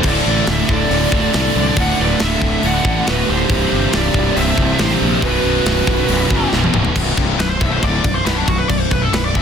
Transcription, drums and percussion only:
0.03 kick loud
0.03 open hi-hat medium
0.03 crash loud
0.47 snare loud
0.47 open hi-hat medium
0.69 kick medium
0.91 open hi-hat medium
1.12 kick loud
1.33 snare loud
1.33 open hi-hat medium
1.76 kick loud
1.76 open hi-hat medium
2.19 snare loud
2.19 open hi-hat medium
2.42 kick medium
2.63 open hi-hat medium
2.85 kick loud
3.07 snare loud
3.07 open hi-hat medium
3.49 kick loud
3.49 open hi-hat medium
3.93 snare loud
3.93 open hi-hat medium
4.14 kick loud
4.37 open hi-hat medium
4.58 kick loud
4.79 snare loud
4.79 open hi-hat medium
4.91 snare soft
5.22 kick loud
5.22 open hi-hat medium
5.66 snare loud
5.66 open hi-hat medium
5.87 kick medium
6.08 open hi-hat medium
6.30 kick loud
6.53 snare medium
6.64 high tom medium
6.74 mid tom loud
6.85 floor tom medium
6.96 kick medium
6.96 crash loud
6.96 crash medium
7.17 kick medium
7.17 crash medium
7.39 snare loud
7.39 crash medium
7.61 kick loud
7.61 crash medium
7.83 kick loud
7.83 crash medium
8.04 kick loud
8.04 crash medium
8.26 snare loud
8.26 crash medium
8.48 kick medium
8.48 crash medium
8.69 kick medium
8.69 crash medium
8.91 kick medium
8.91 crash medium
9.13 snare loud
9.13 crash medium
9.35 kick loud
9.35 crash medium

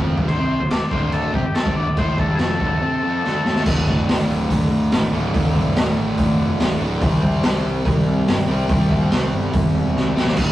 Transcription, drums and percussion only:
0.18 kick loud
0.28 kick medium
0.28 crash medium
0.71 snare loud
0.71 crash medium
0.91 kick loud
1.12 crash medium
1.34 kick loud
1.55 snare loud
1.55 crash medium
1.66 kick loud
1.97 kick loud
1.97 crash medium
2.18 kick loud
2.39 snare loud
2.39 crash medium
2.60 kick loud
3.24 snare medium
3.45 snare medium
3.56 snare medium
3.66 kick loud
3.66 crash loud
3.87 kick medium
4.09 snare loud
4.09 open hi-hat medium
4.50 kick loud
4.50 open hi-hat medium
4.92 snare loud
4.92 open hi-hat medium
5.34 kick loud
5.34 open hi-hat medium
5.55 kick medium
5.76 snare loud
5.76 open hi-hat medium
6.18 kick loud
6.18 open hi-hat medium
6.60 snare loud
6.60 open hi-hat medium
7.01 kick loud
7.01 open hi-hat medium
7.22 kick medium
7.43 snare loud
7.43 open hi-hat medium
7.85 kick loud
7.85 open hi-hat medium
8.28 snare loud
8.28 open hi-hat medium
8.69 kick loud
8.69 open hi-hat medium
8.90 kick medium
9.11 snare loud
9.11 open hi-hat medium
9.53 kick loud
9.53 open hi-hat medium
9.96 snare medium
10.16 snare medium
10.27 snare loud
10.37 kick loud
10.37 open hi-hat medium
10.37 crash loud

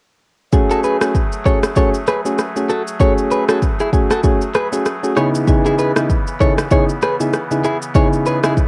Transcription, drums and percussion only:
0.53 kick loud
0.53 shaker medium
0.71 shaker soft
0.84 shaker medium
1.01 cross-stick loud
1.01 shaker medium
1.15 kick medium
1.15 shaker medium
1.32 shaker soft
1.46 kick medium
1.46 shaker soft
1.63 cross-stick loud
1.63 shaker medium
1.76 kick loud
1.76 shaker medium
1.94 shaker medium
2.07 cross-stick loud
2.07 shaker medium
2.26 shaker medium
2.38 cross-stick medium
2.38 shaker medium
2.56 shaker medium
2.69 shaker soft
2.87 shaker medium
3.00 kick loud
3.00 shaker medium
3.18 shaker medium
3.31 shaker medium
3.49 cross-stick loud
3.49 shaker medium
3.62 kick medium
3.62 shaker medium
3.80 shaker soft
3.93 kick medium
3.93 shaker soft
4.11 cross-stick loud
4.11 shaker medium
4.24 kick loud
4.24 shaker medium
4.42 shaker medium
4.55 cross-stick medium
4.55 shaker medium
4.73 shaker medium
4.86 cross-stick medium
4.86 shaker medium
5.04 shaker medium
5.17 cross-stick medium
5.17 shaker soft
5.35 shaker medium
5.48 kick loud
5.48 shaker medium
5.66 shaker soft
5.79 shaker soft
5.96 cross-stick loud
5.96 shaker medium
6.10 kick medium
6.10 shaker medium
6.27 shaker soft
6.40 kick medium
6.40 shaker soft
6.58 cross-stick loud
6.58 shaker medium
6.71 kick loud
6.71 shaker medium
6.89 shaker medium
7.02 cross-stick loud
7.02 shaker medium
7.20 shaker medium
7.33 cross-stick medium
7.33 shaker medium
7.51 shaker medium
7.64 shaker soft
7.82 shaker medium
7.95 kick loud
7.95 shaker medium
8.13 shaker soft
8.26 shaker medium
8.44 cross-stick loud
8.44 shaker medium
8.57 kick medium
8.57 shaker medium

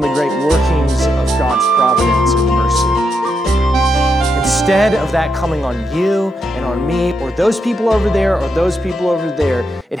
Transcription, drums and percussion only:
0.01 shaker soft
0.15 shaker medium
0.29 shaker soft
0.40 shaker soft
0.50 shaker medium
0.64 shaker soft
0.89 shaker medium
1.28 shaker loud
1.50 shaker soft
1.63 shaker medium
1.77 shaker soft
1.88 shaker soft
1.98 shaker medium
2.12 shaker soft
2.37 shaker medium
2.76 shaker loud
2.97 shaker soft
3.11 shaker medium
3.26 shaker soft
3.36 shaker soft
3.47 shaker medium
3.85 shaker medium
4.24 shaker medium

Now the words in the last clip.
the great workings of God's providence and mercy, instead of that coming on you and on me, or those people over there, or those people over there, it